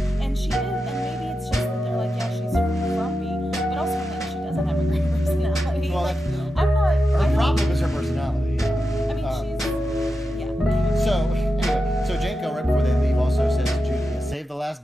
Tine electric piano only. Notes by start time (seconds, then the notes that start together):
Already playing: F#3 G#3 A#3 F#4 G#4 D#5
0.53 A#4 F#5
1.51 C#5
1.55 F#4 D#5
2.52 F#3 C#4 D#4 F#4 F5
2.57 A#4
3.57 A#4 F#5
4.50 E3 C4
4.57 D4 F#4 D5
5.27 F#4 D5
6.58 G#4 D#5
7.19 B2 B3
7.27 C#4 E4
8.62 G#4 E5
9.64 E4 C#5
10.58 E3 G#3 A#3 D#5
10.62 F#4 G#4 E5
11.67 A#4 F#5
12.63 A#3 C#4 G#4
12.68 F#4 D#5
13.38 G#4 E5